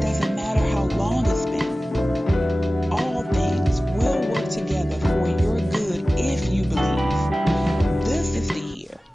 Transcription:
Already playing: D2 C3 F3 A3 D4 E4 F4 C5 E5
0.07 closed hi-hat
0.21 cross-stick, closed hi-hat
0.42 muted fingered electric bass stroke
0.54 C2 A3 D4 E4, kick, closed hi-hat
0.59 F4 C5
0.77 closed hi-hat
0.90 A1, closed hi-hat
1.11 closed hi-hat
1.23 A3 D4 E4, kick, closed hi-hat
1.28 F4 A4
1.47 closed hi-hat
1.59 cross-stick, closed hi-hat
1.82 closed hi-hat
1.91 B1 A3 D4 E4, closed hi-hat
1.96 F4 C5
2.15 closed hi-hat
2.26 E2 D3 E3 G3 D4 E4 F#5, kick, closed hi-hat
2.31 F#4 B4
2.50 closed hi-hat
2.63 closed hi-hat
2.83 closed hi-hat
2.97 cross-stick, closed hi-hat
3.18 muted fingered electric bass stroke
3.29 F#2 D4 E4 G4, kick
3.34 F#4 D5, closed hi-hat
3.52 closed hi-hat
3.66 B1, kick, closed hi-hat
3.87 closed hi-hat
4.00 G3 D4 E4, kick, closed hi-hat
4.05 F#4 C#5
4.13 D5
4.22 closed hi-hat
4.34 cross-stick, closed hi-hat
4.58 closed hi-hat
4.70 D2, closed hi-hat
4.91 closed hi-hat
5.02 E2 G3 D4 E4, kick, closed hi-hat
5.07 F#4 B4
5.25 closed hi-hat
5.38 kick, closed hi-hat
5.58 closed hi-hat
5.73 cross-stick, closed hi-hat
5.94 muted fingered electric bass stroke, closed hi-hat
6.04 D2 G3 D4 E4, kick
6.09 F#4 B4, closed hi-hat
6.28 closed hi-hat
6.42 B1, closed hi-hat
6.63 closed hi-hat
6.73 F#3 D4 E4 A4, closed hi-hat
6.77 C2 G3 F#4 B4 F#5
6.97 G4 B4, closed hi-hat
7.11 D2, closed hi-hat
7.32 E4 G4, closed hi-hat
7.43 C2 G3 D4 E4, closed hi-hat
7.47 F#4 B4, snare
7.66 D2, snare, closed hi-hat
7.78 E1 G3 D4 E4, kick, closed hi-hat
7.83 F#4 B4
8.01 closed hi-hat
8.14 closed hi-hat
8.34 closed hi-hat
8.49 cross-stick, closed hi-hat
8.70 muted fingered electric bass stroke

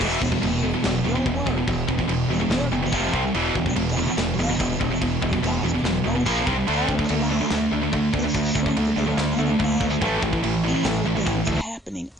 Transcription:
0.00 E1 E2 B2 E3, kick, crash
0.21 E1 E2 B2, kick
0.32 E2 B2, kick
0.42 E1 E2 B2, crash
0.63 E2 B2
0.74 E2 B2
0.84 E1 E2 B2, snare, crash
1.04 E1 E2 B2
1.15 E2 B2
1.26 E1 E2 B2, kick, crash
1.46 E1 E2 B2, kick
1.57 E2 B2
1.67 E1 E2 B2, kick, crash
1.88 E1 E2 B2, kick
1.98 E2 B2, kick
2.08 E1 E2 B2, crash
2.29 E1 E2 B2
2.40 E2 B2
2.50 E1 E2 B2, snare, crash
2.72 F#1 E2 B2
2.82 E2 B2
2.92 F1 F2 C3 F3, kick, crash
3.13 C2 C3 G3 C4, kick
3.23 C3 G3
3.34 E1 E2 B2 E3, crash
3.55 E1 E2 B2, kick
3.66 E2 B2, kick
3.76 E1 E2 B2, crash
3.97 E2 B2
4.07 E2 B2
4.17 E1 E2 B2, snare, crash
4.39 E1 E2 B2
4.49 E2 B2
4.59 E1 E2 B2, kick, crash
4.80 E1 E2 B2, kick
4.90 E2 B2
5.01 E1 E2 B2, kick, crash
5.22 E1 E2 B2, kick
5.33 E2 B2, kick
5.43 E1 E2 B2, crash
5.63 E1 E2 B2
5.75 E2 B2
5.84 E1 E2 B2, snare, crash
6.06 E1 E2 B2
6.16 E2 B2
6.26 A#1 A#2 F3 A#3, kick, crash
6.46 C2 C3 G3 C4, kick
6.56 C3 G3
6.68 D2 D3 A3 D4, crash
6.88 D2 D3 A3, kick
6.99 D3 A3, kick
7.09 D2 D3 A3, crash
7.30 D3 A3
7.41 D3 A3
7.50 D2 D3 A3, snare, crash
7.72 D2 D3 A3
7.82 D3 A3
7.92 D2 D3 A3, kick, crash
8.13 D2 D3 A3, kick
8.24 D3 A3
8.34 D2 D3 A3, kick, crash
8.55 D2 D3 A3, kick
8.66 D3 A3, kick
8.77 D2 D3 A3, crash
8.97 D2 D3 A3
9.08 D3 A3
9.17 D2 D3 A3, snare, crash
9.39 D2 D3 A3
9.50 D3 A3
9.60 D2 D3 A3, kick, crash
9.81 D2 D3 A3, kick
9.90 D3 A3
10.01 A1 A2 E3 A3, kick, crash
10.22 A1 A2 E3, kick
10.33 A2 E3, kick
10.43 A1 A2 E3, crash
10.64 A2 E3
10.75 A2 E3
10.85 A1 A2 E3, snare, crash
11.06 A1 A2 E3
11.16 A2 E3
11.25 A1 A2 E3, kick, crash
11.47 D2 A2 E3, kick
11.57 A2 E3

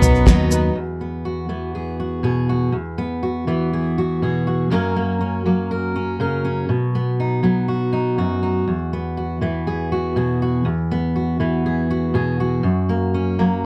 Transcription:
Already playing: F#2 F#3 B3 F#4
0.02 B1 F#3 B3 D#4 B4, floor tom, shaker
0.15 shaker
0.26 D#2 B2 D#3 F#3 B3 D#4 B4, kick, snare, shaker
0.51 F#3 B3 D#4 B4, shaker
0.75 E2
1.01 B3
1.25 F#4
1.49 E3 B3
1.75 G#4
2.00 F#4
2.23 B2 G#4
2.49 F#4
2.72 E2
2.98 B3
3.23 F#4
3.47 E3 B3
3.73 G#4
3.98 F#4
4.22 B2 G#4
4.47 F#4
4.70 F#2 F#3 A#3 C#4 A#4
4.96 A#3
5.21 C#4
5.46 F#3 A#3
5.71 A#4
5.96 C#4
6.20 C#3 A#4
6.45 C#4
6.69 B2
6.95 B3
7.20 D#4
7.43 F#3 B3
7.68 F#4
7.93 D#4
8.18 F#2 F#4
8.43 D#4
8.68 E2
8.93 B3
9.17 F#4
9.41 E3 B3
9.67 G#4
9.92 F#4
10.16 B2 G#4
10.42 F#4
10.65 E2
10.92 B3
11.16 F#4
11.40 E3 B3
11.66 G#4
11.90 F#4
12.14 B2 G#4
12.40 F#4
12.63 F#2
12.89 A#3
13.14 C#4
13.39 F#3 A#3

